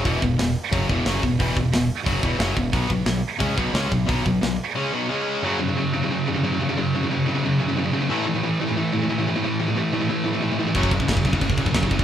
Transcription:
<<
  \new Staff \with { instrumentName = "Distorted electric guitar" } { \clef bass \time 4/4 \key fis \dorian \tempo 4 = 179 <e, b, e>8 <e, b,>8 <e, b,>8 r8 <fis, cis fis>8 <e, b, e>8 <fis, cis fis>8 <e, b,>8 | <e, b, e>8 <e, b,>8 <e, b,>8 r8 <fis, cis fis>8 <e, b, e>8 <fis, cis fis>8 <e, b,>8 | <b, fis b>8 <b, fis>8 <b, fis>8 r8 <cis gis cis'>8 <b, fis b>8 <cis gis cis'>8 <b, fis>8 | <b, fis b>8 <b, fis>8 <b, fis>8 r8 <cis gis cis'>8 <b, fis b>8 <cis gis cis'>4 |
<fis, cis fis>8 <fis, cis>16 <fis, cis>16 <fis, cis>8 <fis, cis>16 <fis, cis>16 <fis, cis>8 <fis, cis>16 <fis, cis>16 <fis, cis>16 <fis, cis>16 <fis, cis>16 <fis, cis>16 | <fis, cis>8 <fis, cis>16 <fis, cis>16 <fis, cis>8 <fis, cis>16 <fis, cis>16 <fis, cis>8 <fis, cis>16 <fis, cis>16 <fis, cis>16 <fis, cis>16 <fis, cis>16 <fis, cis>16 | <a, e a>8 <a, e>16 <a, e>16 <a, e>8 <a, e>16 <a, e>16 <a, e>8 <a, e>16 <a, e>16 <a, e>16 <a, e>16 <a, e>16 <a, e>16 | <a, e>8 <a, e>16 <a, e>16 <a, e>8 <a, e>16 <a, e>16 <a, e>8 <a, e>16 <a, e>16 <a, e>16 <a, e>16 <a, e>16 <a, e>16 |
<fis, cis fis>8 <fis, cis>16 <fis, cis>16 <fis, cis>8 <fis, cis>16 <fis, cis>16 <fis, cis>8 <fis, cis>16 <fis, cis>16 <fis, cis>16 <fis, cis>16 <fis, cis>16 <fis, cis>16 | }
  \new Staff \with { instrumentName = "Distorted electric guitar" } { \clef bass \time 4/4 \key fis \dorian <e, b, e>8 <e, b,>8 <e, b,>8 r8 <fis, cis fis>8 <e, b, e>8 <fis, cis fis>8 <e, b,>8 | <e, b, e>8 <e, b,>8 <e, b,>8 r8 <fis, cis fis>8 <e, b, e>8 <fis, cis fis>8 <e, b,>8 | <b, fis b>8 <b, fis>8 <b, fis>8 r8 <cis gis cis'>8 <b, fis b>8 <cis gis cis'>8 <b, fis>8 | <b, fis b>8 <b, fis>8 <b, fis>8 r8 <cis gis cis'>8 <b, fis b>8 <cis gis cis'>4 |
<fis, cis fis>8 <fis, cis>16 <fis, cis>16 <fis, cis>8 <fis, cis>16 <fis, cis>16 <fis, cis>8 <fis, cis>16 <fis, cis>16 <fis, cis>16 <fis, cis>16 <fis, cis>16 <fis, cis>16 | <fis, cis>8 <fis, cis>16 <fis, cis>16 <fis, cis>8 <fis, cis>16 <fis, cis>16 <fis, cis>8 <fis, cis>16 <fis, cis>16 <fis, cis>16 <fis, cis>16 <fis, cis>16 <fis, cis>16 | <a, e a>8 <a, e>16 <a, e>16 <a, e>8 <a, e>16 <a, e>16 <a, e>8 <a, e>16 <a, e>16 <a, e>16 <a, e>16 <a, e>16 <a, e>16 | <a, e>8 <a, e>16 <a, e>16 <a, e>8 <a, e>16 <a, e>16 <a, e>8 <a, e>16 <a, e>16 <a, e>16 <a, e>16 <a, e>16 <a, e>16 |
<fis, cis fis>8 <fis, cis>16 <fis, cis>16 <fis, cis>8 <fis, cis>16 <fis, cis>16 <fis, cis>8 <fis, cis>16 <fis, cis>16 <fis, cis>16 <fis, cis>16 <fis, cis>16 cis16 | }
  \new Staff \with { instrumentName = "Distorted electric guitar" } { \clef bass \time 4/4 \key fis \dorian r1 | r1 | r1 | r1 |
<fis, cis fis>4 <fis, cis fis>8 <fis, cis fis>8 <fis, cis fis>4 <fis, cis fis>8 <fis, cis fis>8 | <fis, cis fis>4 <fis, cis fis>8 <fis, cis fis>8 <fis, cis fis>4 <fis, cis fis>8 <fis, cis fis>8 | <a, e a>4 <a, e a>8 <a, e a>8 <a, e a>4 <a, e a>8 <a, e a>8 | <a, e a>4 <a, e a>8 <a, e a>8 <a, e a>4 <a, e a>8 <a, e a>8 |
<fis, cis fis>4 <fis, cis fis>8 <fis, cis fis>8 <fis, cis fis>4 <fis, cis fis>8 <fis, cis fis>8 | }
  \new Staff \with { instrumentName = "Fingered electric bass" } { \clef bass \time 4/4 \key fis \dorian e,,8 e,,8 e,,8 r8 fis,,8 e,,8 fis,,8 e,,8 | e,,8 e,,8 e,,8 r8 fis,,8 e,,8 fis,,8 e,,8 | b,,8 b,,8 b,,8 r8 cis,8 b,,8 cis,8 b,,8 | b,,8 b,,8 b,,8 r2 r8 |
r1 | r1 | r1 | r1 |
fis,,4 fis,,8 fis,,8 fis,,4 fis,,8 fis,,8 | }
  \new DrumStaff \with { instrumentName = "Drums" } \drummode { \time 4/4 <hho bd>8 bd8 <hho sn>4 <hho bd>8 bd8 <hho sn>8 bd8 | <hho bd>8 bd8 <hho sn>4 <hho bd>8 bd8 <hho sn>8 bd8 | <hho bd>8 bd8 <hho sn>4 <hho bd>8 bd8 <hho sn>8 bd8 | <hho bd>8 bd8 <hho sn>4 r4 r4 |
r4 r4 r4 r4 | r4 r4 r4 r4 | r4 r4 r4 r4 | r4 r4 r4 r4 |
<cymc bd>16 bd16 <cymc bd>16 bd16 <cymc bd sn>16 bd16 <cymc bd>16 bd16 <cymc bd>16 bd16 <cymc bd>16 bd16 <cymc bd sn>16 bd16 <cymc bd>16 bd16 | }
>>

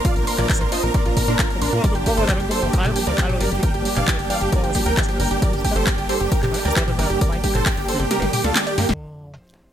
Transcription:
<<
  \new Staff \with { instrumentName = "Synth pluck" } { \time 4/4 \key g \minor \tempo 4 = 134 f'16 r16 c'''16 f'16 r16 c'''16 f'16 r16 c'''16 f'16 r16 c'''16 f'16 r16 c'''16 f'16 | r16 g''16 g'16 r16 g''16 g'16 r16 g''16 g'16 r16 g''16 g'16 r16 g''16 g'16 r16 | g''16 g'16 r16 g''16 g'16 r16 g''16 g'16 r16 g''16 g'16 r16 g''16 g'16 r16 g''16 | g'16 r16 g''16 g'16 r16 g''16 g'16 r16 g''16 g'16 r16 g''16 g'16 r16 g''16 g'16 |
r16 g''16 g'16 r16 g''16 g'16 r16 g''16 g'16 r16 d'''16 d''16 r16 d''16 g'16 r16 | }
  \new Staff \with { instrumentName = "Supersaw synth" } { \time 4/4 \key g \minor <d'' f''>16 bes'16 bes'16 <bes' d''>16 bes'16 bes'16 <c'' ees''>16 bes'16 <bes' d''>16 bes'16 bes'16 <d' bes'>16 bes'16 bes'16 <d' bes'>16 bes'16 | <bes' d''>16 g'16 g'16 <a' c''>16 g'16 g'16 <a' c''>16 g'16 <g' bes'>16 g'16 g'16 <bes' d''>16 g'16 g'16 <bes' d''>16 g'16 | <bes' g''>16 g'16 g'16 <d'' f''>16 g'16 g'16 <d'' f''>16 g'16 <bes' d''>16 g'16 g'16 <bes' g''>16 g'16 g'16 <bes' g''>16 g'16 | <bes' d''>16 g'16 g'16 <a' c''>16 g'16 g'16 <a' c''>16 g'16 <g' bes'>16 g'16 g'16 <bes' d''>16 g'16 g'16 <bes' d''>16 g'16 |
<bes' d''>16 g'16 g'16 <a' c''>16 g'16 g'16 <a' c''>16 g'16 <g' bes'>16 g'16 g'16 <f' a'>16 g'16 g'16 <bes g'>16 g'16 | }
  \new Staff \with { instrumentName = "String section" } { \time 4/4 \key g \minor << { d'1~ | d'1~ | d'1~ | d'1~ |
d'1 | } \\ { <bes c'>1 | g1~ | g1~ | g1~ |
g1 | } >> }
  \new Staff \with { instrumentName = "Analog synth bass" } { \clef bass \time 4/4 \key g \minor r16 bes,,16 r16 bes,,16 r16 bes,,16 r16 bes,,16 r16 bes,,16 r16 bes,16 r8 bes,,16 bes,16 | r16 g,,16 r16 g,,16 r16 g,,16 r16 g,,16 r16 g,,16 r16 d,16 r8 g,,16 g,,16 | r16 g,,16 r16 g,,16 r16 g,,16 r16 g,,16 r16 g,,16 r16 d,16 r8 g,,16 g,,16 | r16 g,,16 r16 g,,16 r16 g,,16 r16 g,,16 r16 g,,16 r16 d,16 r8 g,,16 g,,16 |
r16 g,,16 r16 g,,16 r16 g,,16 r16 g,,16 r16 g,,16 r16 d,16 r8 g,16 f,,16 | }
  \new DrumStaff \with { instrumentName = "Drums" } \drummode { \time 4/4 <hh bd>16 hh16 hho16 <hc hh toml>16 <hc hh bd>16 hh16 hho16 hh16 <hh bd>16 hh16 <hho bd toml>16 hh16 <hc hh bd>16 hh16 hho16 hh16 | <hh bd>16 hh16 <hho bd>16 hh16 <hc hh bd>16 hh16 hho16 hh16 <hh bd>16 <hc hh toml>16 hho16 hh16 <hc hh bd>16 <hh toml>16 hho16 hh16 | <hh bd>16 hh16 hho16 <hc hh toml>16 <hc hh bd>16 hh16 hho16 hh16 <hh bd>16 hh16 <hho bd>16 hh16 <hc hh bd>16 hh16 hho16 hh16 | <hh bd>16 hh16 <hho bd>16 hh16 <hc hh bd>16 hh16 hho16 hh16 <hh bd>16 <hc hh toml>16 hho16 hh16 <hc hh bd>16 <hh toml>16 hho16 hh16 |
<hh bd>16 hh16 <hho bd>16 <hc hh toml>16 <hc hh bd>16 hh16 hho16 hh16 <hh sn>16 <hh sn>16 <hho toml>16 <hh sn>16 <hc hh sn>16 hh16 <hho sn>16 <hh sn>16 | }
>>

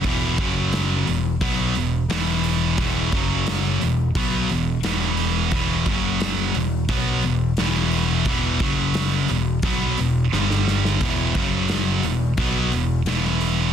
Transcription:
<<
  \new Staff \with { instrumentName = "Distorted electric guitar" } { \clef bass \time 4/4 \key e \minor \tempo 4 = 88 <e, b, e>8 <fis, cis fis>4 <e, b,>8 <b, fis b>8 <e, b,>8 <e, b, e>4 | <e, b, e>8 <fis, cis fis>4 <e, b,>8 <b, fis b>8 <e, b,>8 <e, b, e>4 | <e, b, e>8 <fis, cis fis>4 <e, b,>8 <b, fis b>8 <e, b,>8 <e, b, e>4 | <e, b, e>8 <fis, cis fis>4 <e, b,>8 <b, fis b>8 <e, b,>8 <g, d g>4 |
<e, b, e>8 <fis, cis fis>4 <e, b,>8 <b, fis b>8 <e, b,>8 <e, b, e>4 | }
  \new Staff \with { instrumentName = "Distorted electric guitar" } { \clef bass \time 4/4 \key e \minor <e, b, e>8 <fis, cis fis>4 <e, b,>8 <b, fis b>8 <e, b,>8 <e, b, e>4 | <e, b, e>8 <fis, cis fis>4 <e, b,>8 <b, fis b>8 <e, b,>8 <e, b, e>4 | <e, b, e>8 <fis, cis fis>4 <e, b,>8 <b, fis b>8 <e, b,>8 <e, b, e>4 | <e, b, e>8 <fis, cis fis>4 <e, b,>8 <b, fis b>8 <e, b,>8 <g, d g>4 |
<e, b, e>8 <fis, cis fis>4 <e, b,>8 <b, fis b>8 <e, b,>8 <e, b, e>4 | }
  \new Staff \with { instrumentName = "Picked electric bass" } { \clef bass \time 4/4 \key e \minor e,,8 r4 e,,8 b,,8 e,,8 r4 | e,,8 fis,,4 e,,8 b,,8 e,,8 e,,4 | e,,8 fis,,4 e,,8 b,,8 e,,8 e,,4 | e,,8 fis,,4 e,,8 b,,8 e,,8 g,,4 |
e,,8 r4 e,,8 b,,8 e,,8 e,,4 | }
  \new DrumStaff \with { instrumentName = "Drums" } \drummode { \time 4/4 <hho bd>8 <hho bd>8 <hho sn>8 hho8 <hho bd>8 hho8 <hho sn>8 hho8 | <hho bd>8 <hho bd>8 <hho sn>8 hho8 <hho bd>8 hho8 <hho sn>16 sn16 hho8 | <hho bd>8 <hho bd>8 <hho sn>8 hho8 <hho bd>8 hho8 <hho sn>16 sn16 hho8 | <hho bd>8 <hho bd>8 <hho sn>8 hho8 <hho bd>8 hho8 sn16 sn16 sn16 sn16 |
<cymc hho bd>8 <hho bd>8 <hho sn>8 hho8 <hho bd>8 hho8 <hho sn>16 sn16 hho8 | }
>>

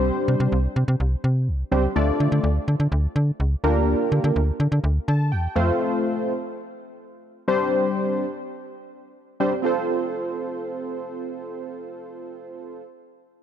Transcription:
<<
  \new Staff \with { instrumentName = "Synth keys" } { \time 4/4 \key f \major \tempo 4 = 125 << { r1 | r1 | r2 r8 a''8 g''8 f''8 | r1 |
r1 | r1 | r1 | } \\ { <g c' d' g' c''>4 r2 r8 <g c' d' g' c''>16 r16 | <a d' f' a' d''>4 r2 r8 <bes d' f' g' bes'>8~ | <bes d' f' g' bes'>4 r2 r8 <a c' f' a' c''>8~ | <a c' f' a' c''>4 r2 r8 <g c' d' g' c''>8~ |
<g c' d' g' c''>4 r2 r8 <g c' d' g' c''>16 r16 | <c' f' a' c''>1~ | <c' f' a' c''>1 | } >> }
  \new Staff \with { instrumentName = "FM bass" } { \clef bass \time 4/4 \key f \major c,8 c16 c16 c,8 c16 c16 c,8 c8 c,8 des,8 | d,8 d16 d16 d,8 d16 d16 d,8 d8 des,8 d,8~ | d,8 d16 d16 d,8 d16 d16 d,8 d8 e,8 f,8 | r1 |
r1 | r1 | r1 | }
>>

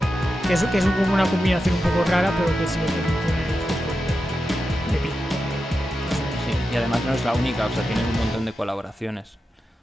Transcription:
<<
  \new Staff \with { instrumentName = "String machine" } { \time 4/4 \key e \major \tempo 4 = 148 << { <b' dis'' b''>1 | <a' cis'' a''>1 | <gis' b' gis''>1 | r1 |
r1 | r1 | } \\ { fis'1 | e'1~ | e'1 | r1 |
r1 | r1 | } >> }
  \new Staff \with { instrumentName = "Clean electric guitar" } { \time 4/4 \key e \major gis'4 fis'4 fis'8 dis'4 r8 | r8 dis'8 cis'8 dis'8 e'4. e'8~ | e'2. r4 | r1 |
r1 | r1 | }
  \new Staff \with { instrumentName = "Distorted electric guitar" } { \clef bass \time 4/4 \key e \major <b, dis fis b dis'>8 <b, dis fis b dis'>8 <b, dis fis b dis'>8 <b, dis fis b dis'>8 <b, dis fis b dis'>8 <b, dis fis b dis'>8 <b, dis fis b dis'>8 <b, dis fis b dis'>8 | <a, e a cis' e'>8 <a, e a cis' e'>8 <a, e a cis' e'>8 <a, e a cis' e'>8 <a, e a cis' e'>8 <a, e a cis' e'>8 <a, e a cis' e'>8 <a, e a cis' e'>8 | <e gis b e'>8 <e gis b e'>8 <e gis b e'>8 <e gis b e'>8 <e gis b e'>8 <e gis b e'>8 <e gis b e'>8 <e gis b e'>8 | <cis e gis cis'>8 <cis e gis cis'>8 <cis e gis cis'>8 <cis e gis cis'>8 <cis e gis cis'>8 <cis e gis cis'>8 <cis e gis cis'>8 <cis e gis cis'>8 |
<b, fis b dis'>8 <b, fis b dis'>8 <b, fis b dis'>8 <b, fis b dis'>8 <b, fis b dis'>8 <b, fis b dis'>8 <b, fis b dis'>8 <b, fis b dis'>8 | <e gis b e'>8 r2. r8 | }
  \new Staff \with { instrumentName = "Overdriven electric guitar" } { \clef bass \time 4/4 \key e \major <b, fis b dis' fis'>8 <b, fis b dis' fis'>8 <b, fis b dis' fis'>8 <b, fis b dis' fis'>8 <b, fis b dis' fis'>8 <b, fis b dis' fis'>8 <b, fis b dis' fis'>8 <b, fis b dis' fis'>8 | <a, e a cis' e'>8 <a, e a cis' e'>8 <a, e a cis' e'>8 <a, e a cis' e'>8 <a, e a cis' e'>8 <a, e a cis' e'>8 <a, e a cis' e'>8 <a, e a cis' e'>8 | <e, b, e gis b e'>8 <e, b, e gis b e'>8 <e, b, e gis b e'>8 <e, b, e gis b e'>8 <e, b, e gis b e'>8 <e, b, e gis b e'>8 <e, b, e gis b e'>8 <e, b, e gis b e'>8 | <cis e gis cis' e'>8 <cis e gis cis' e'>8 <cis e gis cis' e'>8 <cis e gis cis' e'>8 <cis e gis cis' e'>8 <cis e gis cis' e'>8 <cis e gis cis' e'>8 <cis e gis cis' e'>8 |
<b, fis b dis' fis'>8 <b, fis b dis' fis'>8 <b, fis b dis' fis'>8 <b, fis b dis' fis'>8 <b, fis b dis' fis'>8 <b, fis b dis' fis'>8 <b, fis b dis' fis'>8 <b, fis b dis' fis'>8 | <e, b, e gis b e'>8 r2. r8 | }
  \new Staff \with { instrumentName = "Picked electric bass" } { \clef bass \time 4/4 \key e \major b,,4 b,,8 b,,8 b,,8 b,,8 fis,8 b,,8 | a,,4 a,,8 a,,8 a,,8 a,,8 e,8 a,,8 | e,,4 e,,8 e,,8 e,,8 e,,8 b,,8 e,,8 | cis,8 cis,8 cis,4 cis,8 cis,8 cis,8 ais,,8 |
b,,8 b,,8 b,,4 b,,8 b,,8 b,,8 b,,8 | e,,8 r2. r8 | }
  \new DrumStaff \with { instrumentName = "Drums" } \drummode { \time 4/4 <hh bd>8 <hh bd>8 <hh sn tamb>8 hh8 <hh bd>8 hh8 <hh sn tamb>8 <hh bd>8 | <cymc bd>8 <hh bd>8 <hh sn tamb>8 hh8 <hh bd>8 hh8 <hh sn tamb>8 <hh bd>8 | <hh bd>8 <hh bd>8 <hh sn tamb>8 hh8 <hh bd>8 hh8 <hh sn tamb>8 <hh bd>8 | <hh bd>8 hh8 <hh sn tamb>8 hh8 <hh bd>8 hh8 <hh sn tamb>8 hh8 |
<hh bd>16 sn16 hh8 <hh sn tamb>8 hh8 <hh bd>8 hh16 sn16 <hh sn>16 toml16 <hh sn>16 tomfh16 | <cymc bd>4 r4 r4 r4 | }
>>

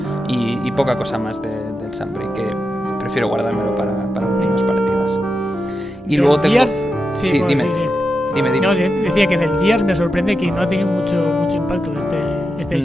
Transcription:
<<
  \new Staff \with { instrumentName = "Alto saxophone" } { \time 3/4 \key g \minor \tempo 4 = 86 g'4. e'8 d'8 f'8 | g'4. aes'4 r8 | bes'4. g'8 f'8 r8 | g'8 a'8 g'8 a'8 c''4 |
bes'8 a'8 c''8 bes'8 f'8 c'8 | d'4. e'8 f'8 r8 | }
  \new Staff \with { instrumentName = "Harp" } { \clef bass \time 3/4 \key g \minor <g,, d' g'>4 d,2 | c,4 <ees' g'>4 <c, ees' g'>4 | c,4 g,2 | d,4 a,2 |
g,,4 d,2 | bes,,4 <d' f'>4 <d, d' g'>4 | }
>>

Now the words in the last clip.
Y, poca cosa más del Sunbreak, que prefiero guardármelo para, últimas mm. partidas. Y luego tengo. Sí, dime. Dime, dime. No, decía que del Gears me sorprende que no ha tenido mucho, mucho impacto este, este mm.